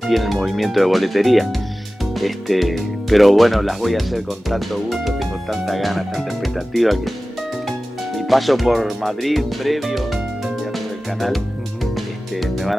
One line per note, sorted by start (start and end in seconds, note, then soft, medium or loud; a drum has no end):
0.00 0.24 A#2 medium
0.00 0.16 D4 medium
0.00 0.17 F4 medium
0.00 0.17 G#4 medium
0.00 0.17 A#4 loud
0.00 0.95 D5 medium
0.00 0.26 F5 medium
0.00 closed hi-hat medium
0.16 0.73 D4 medium
0.16 0.73 F4 medium
0.16 0.73 G#4 medium
0.16 0.74 A#4 medium
0.16 kick medium
0.16 snare soft
0.16 closed hi-hat medium
0.25 0.32 A#5 medium
0.32 0.54 G#2 medium
0.32 0.63 G#5 medium
0.32 kick medium
0.32 closed hi-hat medium
0.48 closed hi-hat soft
0.62 0.85 A#2 medium
0.62 1.26 G5 medium
0.62 closed hi-hat medium
0.77 0.93 D4 medium
0.77 0.93 F4 medium
0.77 0.93 G#4 medium
0.77 0.93 A#4 medium
0.77 closed hi-hat soft
0.94 1.05 A3 loud
0.94 snare medium
1.09 snare soft
1.24 1.35 A2 medium
1.24 2.12 F#5 medium
1.24 closed hi-hat medium
1.39 1.51 G2 medium
1.39 1.54 C4 medium
1.39 1.54 E4 medium
1.39 1.55 G4 medium
1.39 1.55 B4 medium
1.39 closed hi-hat soft
1.55 1.77 G#2 medium
1.55 kick loud
1.55 closed hi-hat medium
1.85 closed hi-hat medium
2.00 2.12 G#2 medium
2.00 2.57 B3 medium
2.00 2.57 D#4 medium
2.00 2.57 F#4 medium
2.00 2.57 A#4 loud
2.00 kick medium
2.00 closed hi-hat soft
2.16 2.38 G#3 loud
2.16 snare loud
2.32 closed hi-hat soft
2.47 closed hi-hat medium
2.61 2.73 B2 medium
2.61 3.18 B3 medium
2.61 3.18 D#4 medium
2.61 3.18 F#4 medium
2.61 3.19 A#4 medium
2.61 kick medium
2.61 closed hi-hat medium
2.77 3.00 G#2 medium
2.77 closed hi-hat medium
3.08 kick medium
3.08 snare soft
3.08 closed hi-hat medium
3.22 3.38 B3 medium
3.22 3.38 D#4 medium
3.22 3.38 F#4 medium
3.22 3.39 A#4 medium
3.22 closed hi-hat soft
3.39 3.50 G2 medium
3.39 snare medium
3.53 3.65 G3 medium
3.53 kick medium
3.53 closed hi-hat soft
3.69 open hi-hat medium
3.83 3.95 F2 medium
3.83 3.99 B3 medium
3.83 3.99 D4 medium
3.83 4.00 F#4 medium
3.83 4.00 A4 medium
3.83 closed hi-hat medium
4.00 4.22 F#2 medium
4.00 kick loud
4.00 closed hi-hat medium
4.15 closed hi-hat soft
4.30 closed hi-hat medium
4.45 4.57 F#2 medium
4.45 5.02 C#4 medium
4.45 5.02 F4 medium
4.45 5.02 G#4 medium
4.45 5.02 A#4 medium
4.45 kick medium
4.45 closed hi-hat soft
4.62 snare loud
4.77 closed hi-hat soft
4.92 5.14 D#2 medium
4.92 5.23 F5 medium
4.92 closed hi-hat medium
5.06 5.63 C#4 medium
5.06 5.63 F4 medium
5.06 5.64 G#4 medium
5.06 5.64 C#5 medium
5.06 kick medium
5.06 closed hi-hat medium
5.21 5.44 F2 medium
5.21 5.53 G#5 medium
5.21 kick medium
5.21 closed hi-hat medium
5.53 5.75 F#2 medium
5.53 6.05 F#5 medium
5.53 closed hi-hat medium
5.68 5.83 C#4 medium
5.68 5.83 F4 medium
5.68 5.84 G#4 medium
5.68 5.84 C#5 medium
5.68 closed hi-hat soft
5.84 5.95 F#2 medium
5.84 snare medium
6.07 6.14 F#5 medium
6.14 6.26 C#3 medium
6.14 6.42 E5 medium
6.14 closed hi-hat medium
6.29 6.41 A#2 medium
6.29 6.44 C#4 medium
6.29 6.45 E4 medium
6.29 6.45 G#4 medium
6.29 6.45 A#4 medium
6.29 closed hi-hat medium
6.45 6.67 B2 loud
6.45 kick loud
6.45 closed hi-hat medium
6.61 closed hi-hat soft
6.76 closed hi-hat medium
6.90 7.02 B2 medium
6.90 7.47 C#4 medium
6.90 7.47 D#4 medium
6.90 7.47 F#4 medium
6.90 7.48 A#4 medium
6.90 kick medium
6.90 closed hi-hat soft
7.06 7.28 B3 loud
7.06 snare loud
7.22 closed hi-hat soft
7.37 7.69 D#5 medium
7.37 closed hi-hat medium
7.52 7.63 B2 medium
7.52 8.09 C#4 medium
7.52 7.59 D4 medium
7.52 8.09 F#4 medium
7.52 8.09 A#4 medium
7.52 closed hi-hat soft
7.67 7.90 B2 medium
7.67 7.74 G#5 medium
7.67 closed hi-hat medium
7.83 closed hi-hat soft
7.98 8.61 F#5 medium
7.98 snare soft
7.98 closed hi-hat medium
8.13 8.59 C#4 medium
8.13 8.59 D#4 medium
8.13 8.59 F#4 medium
8.13 8.59 A#4 medium
8.13 closed hi-hat soft
8.29 8.51 A#2 medium
8.29 snare medium
8.44 snare soft
8.44 closed hi-hat soft
8.59 9.04 A#2 medium
8.59 9.30 D4 medium
8.59 9.30 F4 medium
8.59 9.30 G#4 medium
8.59 9.31 A#4 medium
8.59 8.88 F5 medium
8.59 kick loud
8.59 closed hi-hat medium
8.75 closed hi-hat soft
8.90 closed hi-hat medium
9.06 closed hi-hat soft
9.21 closed hi-hat medium
9.36 9.47 A#2 medium
9.36 9.42 B3 medium
9.36 9.93 F4 medium
9.36 9.93 G#4 medium
9.36 9.93 A#4 medium
9.36 kick medium
9.36 closed hi-hat soft
9.42 9.96 D4 medium
9.52 snare loud
9.82 10.04 A#2 medium
9.82 10.14 D5 medium
9.82 closed hi-hat medium
9.97 10.54 D4 medium
9.97 10.54 F4 medium
9.97 10.54 G#4 medium
9.97 10.54 A#4 medium
9.97 kick medium
9.97 snare soft
9.97 closed hi-hat medium
10.12 10.35 G#2 medium
10.12 10.44 F5 loud
10.12 kick medium
10.12 closed hi-hat medium
10.28 closed hi-hat soft
10.42 10.65 A#2 medium
10.42 12.73 C5 medium
10.42 closed hi-hat medium
10.58 10.74 D4 medium
10.58 10.74 F4 medium
10.58 10.74 G#4 medium
10.58 10.74 A#4 medium
10.58 closed hi-hat soft
10.74 10.85 A3 medium
10.74 snare medium
10.89 closed hi-hat soft
11.05 11.16 A2 medium
11.05 closed hi-hat medium
11.20 11.31 G2 medium
11.20 11.35 C4 medium
11.20 11.35 E4 medium
11.20 11.35 G4 medium
11.20 11.36 B4 medium
11.20 closed hi-hat medium
11.35 11.58 G#2 loud
11.35 kick loud
11.35 closed hi-hat medium
11.66 closed hi-hat medium
11.80 11.92 G#2 medium
11.80 12.37 B2 medium
11.80 12.37 D#4 medium
11.80 12.38 F#4 medium
11.80 12.38 A#4 medium
11.80 kick medium
11.80 closed hi-hat soft
11.96 12.19 G#3 loud
11.96 snare loud
12.27 closed hi-hat medium
12.41 12.73 B2 medium
12.41 12.54 F#3 medium
12.41 12.73 D#4 medium
12.41 12.73 F#4 medium
12.41 12.73 A#4 loud
12.41 kick medium
12.41 closed hi-hat soft
12.58 12.73 F#2 medium
12.58 closed hi-hat medium